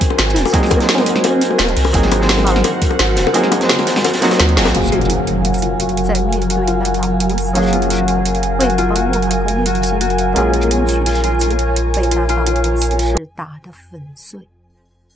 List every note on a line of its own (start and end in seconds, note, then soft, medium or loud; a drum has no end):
0.00 0.53 F#3 medium
0.00 0.53 A#3 medium
0.00 0.54 C4 medium
0.00 0.54 D#4 medium
0.00 4.71 F#4 medium
0.00 0.55 G#4 loud
0.00 4.71 A#4 medium
0.00 0.53 C5 medium
0.00 4.71 C5 medium
0.00 1.90 G#5 loud
0.00 kick loud
0.00 closed hi-hat medium
0.10 high bongo medium
0.18 0.38 G#1 medium
0.18 snare loud
0.18 closed hi-hat medium
0.36 0.44 D#1 medium
0.36 snare medium
0.36 closed hi-hat medium
0.45 high bongo medium
0.53 0.77 F#3 medium
0.53 0.78 A#3 medium
0.53 0.78 C4 medium
0.53 0.79 D#4 medium
0.53 0.79 G#4 loud
0.53 kick loud
0.53 closed hi-hat medium
0.63 snare soft
0.71 kick loud
0.71 closed hi-hat medium
0.71 high bongo medium
0.78 1.91 F#3 medium
0.78 1.91 A#3 medium
0.78 1.92 C4 medium
0.78 1.93 D#4 medium
0.78 snare medium
0.78 closed hi-hat soft
0.83 1.93 C5 medium
0.89 snare loud
0.89 closed hi-hat medium
0.89 closed hi-hat loud
0.98 snare soft
0.98 closed hi-hat soft
0.98 high bongo medium
1.06 closed hi-hat medium
1.16 snare soft
1.24 closed hi-hat medium
1.24 high bongo medium
1.41 closed hi-hat medium
1.51 high bongo medium
1.58 1.75 D#1 medium
1.58 snare loud
1.58 closed hi-hat medium
1.68 closed hi-hat soft
1.76 1.92 C2 medium
1.76 closed hi-hat medium
1.76 open hi-hat medium
1.85 high bongo medium
1.93 2.63 G#1 loud
1.93 2.17 F#3 medium
1.93 2.18 A#3 medium
1.93 2.19 C4 medium
1.93 2.19 D#4 medium
1.93 2.19 G#4 loud
1.93 4.72 F#5 loud
1.93 kick loud
1.93 closed hi-hat medium
2.02 snare medium
2.02 snare soft
2.12 closed hi-hat medium
2.12 high bongo loud
2.19 3.31 F#3 medium
2.19 3.32 A#3 medium
2.19 3.32 C4 medium
2.19 3.33 D#4 medium
2.19 snare medium
2.23 3.34 C5 medium
2.29 snare loud
2.29 closed hi-hat loud
2.29 closed hi-hat medium
2.38 snare soft
2.38 closed hi-hat soft
2.38 high bongo medium
2.47 closed hi-hat medium
2.56 snare soft
2.64 closed hi-hat loud
2.64 closed hi-hat medium
2.64 high bongo medium
2.82 kick loud
2.82 closed hi-hat medium
2.91 high bongo medium
2.99 3.18 G#1 medium
2.99 snare loud
2.99 closed hi-hat loud
2.99 closed hi-hat medium
3.16 3.25 D#1 medium
3.16 snare loud
3.16 closed hi-hat medium
3.27 high bongo medium
3.33 3.57 F#3 medium
3.33 3.58 A#3 medium
3.33 3.59 C4 medium
3.33 3.59 D#4 medium
3.33 3.59 G#4 medium
3.33 closed hi-hat medium
3.44 snare soft
3.52 closed hi-hat medium
3.52 high bongo medium
3.59 4.19 F#3 medium
3.59 4.20 A#3 medium
3.59 4.20 C4 medium
3.59 4.21 D#4 medium
3.59 snare medium
3.59 closed hi-hat soft
3.63 4.22 C5 medium
3.69 snare loud
3.69 closed hi-hat loud
3.69 closed hi-hat medium
3.78 snare soft
3.78 closed hi-hat soft
3.78 high bongo medium
3.87 snare loud
3.87 closed hi-hat medium
3.96 snare medium
3.96 closed hi-hat medium
4.04 snare loud
4.04 closed hi-hat loud
4.04 closed hi-hat medium
4.04 high bongo medium
4.14 snare loud
4.14 closed hi-hat soft
4.14 closed hi-hat medium
4.21 4.55 F#3 medium
4.21 4.55 A#3 medium
4.21 4.55 C4 medium
4.21 4.55 D#4 medium
4.21 4.56 F#4 loud
4.21 snare loud
4.21 closed hi-hat medium
4.31 snare loud
4.31 closed hi-hat medium
4.31 high bongo medium
4.39 4.59 D#2 medium
4.39 snare loud
4.39 closed hi-hat medium
4.39 closed hi-hat loud
4.49 closed hi-hat soft
4.56 4.68 D#1 loud
4.56 4.71 F#3 medium
4.56 4.72 A#3 medium
4.56 4.72 C4 medium
4.56 4.72 D#4 medium
4.56 4.73 G#4 medium
4.56 snare medium
4.56 closed hi-hat medium
4.56 open hi-hat medium
4.65 4.74 C2 loud
4.65 snare loud
4.65 closed hi-hat medium
4.65 high bongo loud
4.72 10.34 F#1 medium
4.72 7.52 F#3 medium
4.72 10.32 F#3 medium
4.72 7.53 A#3 medium
4.72 7.53 C#4 medium
4.72 5.44 F#4 medium
4.72 13.18 A#4 medium
4.72 10.32 F5 medium
4.72 7.54 F5 medium
4.72 13.18 G#5 medium
4.72 closed hi-hat medium
4.72 impact medium
4.77 7.54 G#4 medium
4.92 closed hi-hat medium
5.01 closed hi-hat soft
5.10 closed hi-hat medium
5.27 closed hi-hat medium
5.45 5.68 F#4 medium
5.45 closed hi-hat medium
5.54 closed hi-hat soft
5.62 5.86 F4 medium
5.62 closed hi-hat medium
5.80 6.50 F#4 medium
5.80 closed hi-hat medium
5.89 closed hi-hat soft
5.97 closed hi-hat medium
6.15 closed hi-hat medium
6.33 closed hi-hat medium
6.42 closed hi-hat soft
6.50 6.74 F#4 medium
6.50 closed hi-hat medium
6.68 6.91 F4 medium
6.68 closed hi-hat medium
6.85 7.55 F#4 medium
6.85 closed hi-hat medium
6.94 closed hi-hat soft
7.03 closed hi-hat medium
7.20 closed hi-hat medium
7.30 closed hi-hat soft
7.38 closed hi-hat medium
7.53 10.33 F#3 medium
7.53 10.33 A#3 medium
7.53 10.34 C#4 medium
7.53 7.79 F#4 medium
7.53 10.35 F5 medium
7.53 closed hi-hat medium
7.58 10.35 G#4 medium
7.73 7.96 F4 medium
7.73 closed hi-hat medium
7.82 closed hi-hat soft
7.90 8.60 F#4 medium
7.90 closed hi-hat medium
8.08 closed hi-hat medium
8.26 closed hi-hat medium
8.35 closed hi-hat soft
8.43 closed hi-hat medium
8.61 8.84 F#4 medium
8.61 closed hi-hat medium
8.70 closed hi-hat soft
8.78 9.02 F4 medium
8.78 closed hi-hat medium
8.96 9.65 F#4 medium
8.96 closed hi-hat medium
9.13 closed hi-hat medium
9.22 closed hi-hat soft
9.31 closed hi-hat medium
9.48 closed hi-hat medium
9.66 10.01 F#4 medium
9.66 closed hi-hat medium
9.75 closed hi-hat soft
9.83 closed hi-hat medium
10.01 10.42 F#4 medium
10.01 closed hi-hat medium
10.10 closed hi-hat soft
10.18 closed hi-hat medium
10.34 13.18 A#1 medium
10.34 13.13 G#3 medium
10.34 13.14 A#3 medium
10.34 13.15 C#4 medium
10.34 11.06 F4 medium
10.34 13.18 F4 medium
10.34 13.15 F4 medium
10.34 13.18 C#5 medium
10.34 closed hi-hat medium
10.38 13.16 G#4 medium
10.54 closed hi-hat medium
10.63 closed hi-hat soft
10.71 closed hi-hat medium
10.89 closed hi-hat medium
11.06 11.23 F4 medium
11.06 closed hi-hat medium
11.15 closed hi-hat soft
11.24 11.41 F4 medium
11.24 closed hi-hat medium
11.41 12.11 F4 medium
11.41 closed hi-hat medium
11.51 closed hi-hat soft
11.59 closed hi-hat medium
11.76 closed hi-hat medium
11.94 closed hi-hat medium
12.03 closed hi-hat soft
12.11 12.29 F4 medium
12.11 closed hi-hat medium
12.29 12.46 F4 medium
12.29 closed hi-hat medium
12.47 13.16 F4 medium
12.47 closed hi-hat medium
12.56 closed hi-hat soft
12.64 closed hi-hat medium
12.82 closed hi-hat medium
12.91 closed hi-hat soft
12.99 closed hi-hat medium
13.15 13.18 G#3 medium